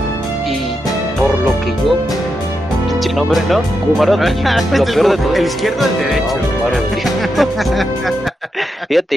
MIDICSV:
0, 0, Header, 1, 6, 480
1, 0, Start_track
1, 0, Key_signature, 0, "major"
1, 0, Tempo, 618429
1, 182, Time_signature, 4, 2, 24, 8
1, 6427, End_track
2, 0, Start_track
2, 0, Title_t, "Violin section"
2, 0, Program_c, 0, 48
2, 0, Note_on_c, 0, 81, 90
2, 177, Note_on_c, 0, 77, 93
2, 178, Note_off_c, 0, 81, 0
2, 629, Note_off_c, 0, 77, 0
2, 664, Note_on_c, 0, 76, 92
2, 904, Note_off_c, 0, 76, 0
2, 906, Note_on_c, 0, 74, 93
2, 1353, Note_off_c, 0, 74, 0
2, 1381, Note_on_c, 0, 72, 85
2, 1831, Note_off_c, 0, 72, 0
2, 1863, Note_on_c, 0, 74, 78
2, 1978, Note_on_c, 0, 72, 74
2, 1983, Note_off_c, 0, 74, 0
2, 2097, Note_on_c, 0, 71, 97
2, 2100, Note_off_c, 0, 72, 0
2, 2434, Note_off_c, 0, 71, 0
2, 2461, Note_on_c, 0, 69, 80
2, 2573, Note_off_c, 0, 69, 0
2, 2574, Note_on_c, 0, 71, 91
2, 3058, Note_off_c, 0, 71, 0
2, 3066, Note_on_c, 0, 72, 79
2, 3784, Note_off_c, 0, 72, 0
2, 4025, Note_on_c, 0, 72, 81
2, 4472, Note_off_c, 0, 72, 0
2, 4506, Note_on_c, 0, 76, 101
2, 4984, Note_off_c, 0, 76, 0
2, 4985, Note_on_c, 0, 74, 83
2, 5463, Note_off_c, 0, 74, 0
2, 5464, Note_on_c, 0, 72, 81
2, 5823, Note_off_c, 0, 72, 0
2, 5942, Note_on_c, 0, 72, 89
2, 6391, Note_off_c, 0, 72, 0
2, 6427, End_track
3, 0, Start_track
3, 0, Title_t, "Grand piano"
3, 0, Program_c, 1, 0
3, 0, Note_on_c, 1, 45, 47
3, 0, Note_on_c, 1, 57, 59
3, 0, Note_on_c, 1, 62, 55
3, 0, Note_on_c, 1, 65, 55
3, 0, Note_on_c, 1, 69, 66
3, 83, Control_c, 1, 64, 127
3, 585, Note_off_c, 1, 57, 0
3, 587, Note_off_c, 1, 62, 0
3, 588, Note_off_c, 1, 65, 0
3, 592, Note_off_c, 1, 69, 0
3, 635, Note_off_c, 1, 45, 0
3, 655, Note_on_c, 1, 57, 71
3, 661, Note_on_c, 1, 62, 61
3, 664, Note_on_c, 1, 65, 61
3, 670, Note_on_c, 1, 69, 74
3, 1087, Note_off_c, 1, 57, 0
3, 1090, Note_off_c, 1, 62, 0
3, 1091, Note_off_c, 1, 65, 0
3, 1094, Note_off_c, 1, 69, 0
3, 1130, Note_on_c, 1, 57, 65
3, 1137, Note_on_c, 1, 62, 54
3, 1138, Note_on_c, 1, 65, 61
3, 1144, Note_on_c, 1, 69, 73
3, 1564, Note_off_c, 1, 57, 0
3, 1568, Note_off_c, 1, 62, 0
3, 1568, Note_off_c, 1, 65, 0
3, 1571, Note_off_c, 1, 69, 0
3, 1614, Note_on_c, 1, 57, 55
3, 1621, Note_on_c, 1, 62, 56
3, 1625, Note_on_c, 1, 65, 53
3, 1631, Note_on_c, 1, 67, 75
3, 2046, Note_off_c, 1, 57, 0
3, 2050, Note_off_c, 1, 62, 0
3, 2052, Note_off_c, 1, 65, 0
3, 2055, Note_off_c, 1, 67, 0
3, 2093, Note_on_c, 1, 57, 73
3, 2099, Note_on_c, 1, 60, 62
3, 2102, Note_on_c, 1, 48, 59
3, 2102, Note_on_c, 1, 65, 67
3, 2107, Note_on_c, 1, 69, 79
3, 2112, Control_c, 1, 64, 0
3, 2255, Control_c, 1, 64, 127
3, 2525, Note_off_c, 1, 57, 0
3, 2529, Note_off_c, 1, 60, 0
3, 2530, Note_off_c, 1, 65, 0
3, 2533, Note_off_c, 1, 69, 0
3, 2578, Note_on_c, 1, 57, 64
3, 2581, Note_on_c, 1, 60, 60
3, 2586, Note_on_c, 1, 65, 59
3, 2591, Note_on_c, 1, 69, 74
3, 2791, Note_off_c, 1, 48, 0
3, 3008, Note_off_c, 1, 57, 0
3, 3010, Note_off_c, 1, 60, 0
3, 3012, Note_off_c, 1, 65, 0
3, 3014, Note_off_c, 1, 69, 0
3, 3057, Note_on_c, 1, 57, 68
3, 3061, Note_on_c, 1, 60, 66
3, 3068, Note_on_c, 1, 65, 61
3, 3073, Note_on_c, 1, 72, 72
3, 3487, Note_off_c, 1, 57, 0
3, 3489, Note_off_c, 1, 60, 0
3, 3493, Note_off_c, 1, 65, 0
3, 3495, Note_off_c, 1, 72, 0
3, 3538, Note_on_c, 1, 57, 61
3, 3543, Note_on_c, 1, 60, 55
3, 3547, Note_on_c, 1, 65, 57
3, 3550, Note_on_c, 1, 69, 67
3, 3968, Note_off_c, 1, 57, 0
3, 3970, Note_off_c, 1, 60, 0
3, 3972, Note_off_c, 1, 65, 0
3, 3974, Note_off_c, 1, 69, 0
3, 4020, Note_on_c, 1, 60, 67
3, 4023, Note_on_c, 1, 64, 70
3, 4027, Note_on_c, 1, 43, 60
3, 4029, Note_on_c, 1, 67, 67
3, 4033, Control_c, 1, 64, 0
3, 4033, Note_on_c, 1, 72, 82
3, 4157, Control_c, 1, 64, 127
3, 4449, Note_off_c, 1, 60, 0
3, 4450, Note_off_c, 1, 64, 0
3, 4453, Note_off_c, 1, 67, 0
3, 4455, Note_off_c, 1, 72, 0
3, 4497, Note_on_c, 1, 60, 76
3, 4502, Note_on_c, 1, 64, 65
3, 4506, Note_on_c, 1, 67, 67
3, 4511, Note_on_c, 1, 72, 73
3, 4713, Note_off_c, 1, 43, 0
3, 4927, Note_off_c, 1, 60, 0
3, 4930, Note_off_c, 1, 64, 0
3, 4931, Note_off_c, 1, 67, 0
3, 4934, Note_off_c, 1, 72, 0
3, 4972, Note_on_c, 1, 60, 66
3, 4976, Note_on_c, 1, 64, 61
3, 4981, Note_on_c, 1, 67, 61
3, 4986, Note_on_c, 1, 72, 73
3, 5404, Note_off_c, 1, 60, 0
3, 5406, Note_off_c, 1, 64, 0
3, 5409, Note_off_c, 1, 67, 0
3, 5412, Note_off_c, 1, 72, 0
3, 5453, Note_on_c, 1, 60, 66
3, 5459, Note_on_c, 1, 64, 54
3, 5462, Note_on_c, 1, 67, 57
3, 5465, Note_on_c, 1, 72, 74
3, 5885, Note_off_c, 1, 60, 0
3, 5888, Note_off_c, 1, 64, 0
3, 5889, Note_off_c, 1, 67, 0
3, 5891, Note_off_c, 1, 72, 0
3, 5939, Note_on_c, 1, 60, 79
3, 5943, Note_on_c, 1, 64, 64
3, 5947, Note_on_c, 1, 43, 65
3, 5947, Note_on_c, 1, 67, 64
3, 5951, Note_on_c, 1, 72, 81
3, 6368, Note_off_c, 1, 60, 0
3, 6370, Note_off_c, 1, 64, 0
3, 6372, Note_off_c, 1, 67, 0
3, 6374, Note_off_c, 1, 72, 0
3, 6427, Note_off_c, 1, 43, 0
3, 6427, End_track
4, 0, Start_track
4, 0, Title_t, "String section"
4, 0, Program_c, 2, 48
4, 0, Note_on_c, 2, 50, 61
4, 0, Note_on_c, 2, 57, 59
4, 0, Note_on_c, 2, 65, 78
4, 2080, Note_off_c, 2, 50, 0
4, 2095, Note_on_c, 2, 53, 66
4, 2098, Note_on_c, 2, 60, 73
4, 3988, Note_off_c, 2, 57, 0
4, 3989, Note_off_c, 2, 65, 0
4, 3999, Note_off_c, 2, 53, 0
4, 4001, Note_off_c, 2, 60, 0
4, 4021, Note_on_c, 2, 48, 67
4, 4021, Note_on_c, 2, 55, 63
4, 4022, Note_on_c, 2, 52, 62
4, 4023, Note_on_c, 2, 64, 76
4, 5922, Note_off_c, 2, 55, 0
4, 5938, Note_on_c, 2, 57, 70
4, 6427, Note_off_c, 2, 48, 0
4, 6427, Note_off_c, 2, 52, 0
4, 6427, Note_off_c, 2, 57, 0
4, 6427, Note_off_c, 2, 64, 0
4, 6427, End_track
5, 0, Start_track
5, 0, Title_t, "Fingered electric bass"
5, 0, Program_c, 3, 33
5, 0, Note_on_c, 3, 38, 79
5, 871, Note_off_c, 3, 38, 0
5, 900, Note_on_c, 3, 41, 82
5, 1350, Note_off_c, 3, 41, 0
5, 1379, Note_on_c, 3, 38, 89
5, 1830, Note_off_c, 3, 38, 0
5, 1862, Note_on_c, 3, 40, 70
5, 2085, Note_off_c, 3, 40, 0
5, 2102, Note_on_c, 3, 41, 100
5, 2791, Note_off_c, 3, 41, 0
5, 2824, Note_on_c, 3, 43, 84
5, 3272, Note_off_c, 3, 43, 0
5, 3303, Note_on_c, 3, 41, 89
5, 3751, Note_off_c, 3, 41, 0
5, 3780, Note_on_c, 3, 35, 76
5, 4004, Note_off_c, 3, 35, 0
5, 4025, Note_on_c, 3, 36, 99
5, 4713, Note_off_c, 3, 36, 0
5, 4744, Note_on_c, 3, 36, 88
5, 5192, Note_off_c, 3, 36, 0
5, 5220, Note_on_c, 3, 31, 82
5, 5910, Note_off_c, 3, 31, 0
5, 5942, Note_on_c, 3, 36, 110
5, 6427, Note_off_c, 3, 36, 0
5, 6427, End_track
6, 0, Start_track
6, 0, Title_t, "Drums"
6, 177, Note_on_c, 9, 42, 76
6, 255, Note_off_c, 9, 42, 0
6, 419, Note_on_c, 9, 42, 67
6, 496, Note_off_c, 9, 42, 0
6, 661, Note_on_c, 9, 38, 94
6, 661, Note_on_c, 9, 42, 79
6, 738, Note_off_c, 9, 38, 0
6, 739, Note_off_c, 9, 42, 0
6, 901, Note_on_c, 9, 42, 67
6, 902, Note_on_c, 9, 36, 76
6, 978, Note_off_c, 9, 42, 0
6, 979, Note_off_c, 9, 36, 0
6, 1139, Note_on_c, 9, 36, 87
6, 1140, Note_on_c, 9, 42, 78
6, 1217, Note_off_c, 9, 36, 0
6, 1218, Note_off_c, 9, 42, 0
6, 1378, Note_on_c, 9, 42, 68
6, 1379, Note_on_c, 9, 36, 80
6, 1455, Note_off_c, 9, 42, 0
6, 1456, Note_off_c, 9, 36, 0
6, 1618, Note_on_c, 9, 42, 69
6, 1619, Note_on_c, 9, 38, 101
6, 1696, Note_off_c, 9, 42, 0
6, 1697, Note_off_c, 9, 38, 0
6, 1865, Note_on_c, 9, 38, 32
6, 1866, Note_on_c, 9, 42, 69
6, 1942, Note_off_c, 9, 38, 0
6, 1944, Note_off_c, 9, 42, 0
6, 2101, Note_on_c, 9, 36, 98
6, 2101, Note_on_c, 9, 42, 85
6, 2179, Note_off_c, 9, 36, 0
6, 2179, Note_off_c, 9, 42, 0
6, 2342, Note_on_c, 9, 42, 76
6, 2419, Note_off_c, 9, 42, 0
6, 2584, Note_on_c, 9, 38, 96
6, 2584, Note_on_c, 9, 42, 85
6, 2661, Note_off_c, 9, 38, 0
6, 2662, Note_off_c, 9, 42, 0
6, 2824, Note_on_c, 9, 36, 73
6, 2824, Note_on_c, 9, 42, 67
6, 2902, Note_off_c, 9, 36, 0
6, 2902, Note_off_c, 9, 42, 0
6, 3065, Note_on_c, 9, 42, 81
6, 3143, Note_off_c, 9, 42, 0
6, 3303, Note_on_c, 9, 36, 76
6, 3305, Note_on_c, 9, 42, 72
6, 3380, Note_off_c, 9, 36, 0
6, 3382, Note_off_c, 9, 42, 0
6, 3546, Note_on_c, 9, 42, 76
6, 3547, Note_on_c, 9, 38, 93
6, 3624, Note_off_c, 9, 42, 0
6, 3625, Note_off_c, 9, 38, 0
6, 3787, Note_on_c, 9, 38, 35
6, 3788, Note_on_c, 9, 46, 62
6, 3864, Note_off_c, 9, 38, 0
6, 3866, Note_off_c, 9, 46, 0
6, 4022, Note_on_c, 9, 49, 86
6, 4024, Note_on_c, 9, 36, 91
6, 4100, Note_off_c, 9, 49, 0
6, 4101, Note_off_c, 9, 36, 0
6, 4148, Note_on_c, 9, 42, 33
6, 4225, Note_off_c, 9, 42, 0
6, 4263, Note_on_c, 9, 42, 71
6, 4340, Note_off_c, 9, 42, 0
6, 4379, Note_on_c, 9, 42, 48
6, 4457, Note_off_c, 9, 42, 0
6, 4503, Note_on_c, 9, 38, 111
6, 4503, Note_on_c, 9, 42, 87
6, 4580, Note_off_c, 9, 38, 0
6, 4581, Note_off_c, 9, 42, 0
6, 4627, Note_on_c, 9, 42, 35
6, 4705, Note_off_c, 9, 42, 0
6, 4744, Note_on_c, 9, 36, 76
6, 4744, Note_on_c, 9, 42, 69
6, 4822, Note_off_c, 9, 36, 0
6, 4822, Note_off_c, 9, 42, 0
6, 4867, Note_on_c, 9, 42, 51
6, 4944, Note_off_c, 9, 42, 0
6, 4983, Note_on_c, 9, 36, 99
6, 4988, Note_on_c, 9, 42, 85
6, 5061, Note_off_c, 9, 36, 0
6, 5065, Note_off_c, 9, 42, 0
6, 5108, Note_on_c, 9, 42, 35
6, 5186, Note_off_c, 9, 42, 0
6, 5222, Note_on_c, 9, 36, 82
6, 5225, Note_on_c, 9, 42, 70
6, 5299, Note_off_c, 9, 36, 0
6, 5303, Note_off_c, 9, 42, 0
6, 5347, Note_on_c, 9, 42, 46
6, 5425, Note_off_c, 9, 42, 0
6, 5464, Note_on_c, 9, 42, 76
6, 5465, Note_on_c, 9, 38, 104
6, 5542, Note_off_c, 9, 38, 0
6, 5542, Note_off_c, 9, 42, 0
6, 5705, Note_on_c, 9, 38, 37
6, 5706, Note_on_c, 9, 42, 74
6, 5782, Note_off_c, 9, 38, 0
6, 5784, Note_off_c, 9, 42, 0
6, 5823, Note_on_c, 9, 42, 42
6, 5900, Note_off_c, 9, 42, 0
6, 5937, Note_on_c, 9, 42, 88
6, 5941, Note_on_c, 9, 36, 101
6, 6014, Note_off_c, 9, 42, 0
6, 6018, Note_off_c, 9, 36, 0
6, 6062, Note_on_c, 9, 42, 32
6, 6140, Note_off_c, 9, 42, 0
6, 6176, Note_on_c, 9, 42, 75
6, 6254, Note_off_c, 9, 42, 0
6, 6296, Note_on_c, 9, 42, 51
6, 6373, Note_off_c, 9, 42, 0
6, 6427, End_track
0, 0, End_of_file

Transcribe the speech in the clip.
Y por lo que yo, pinche nombre, ¿no? Gumaro de y Es lo peor de todo el izquierdo o el derecho, güey. Gumaro de Dios. Fíjate,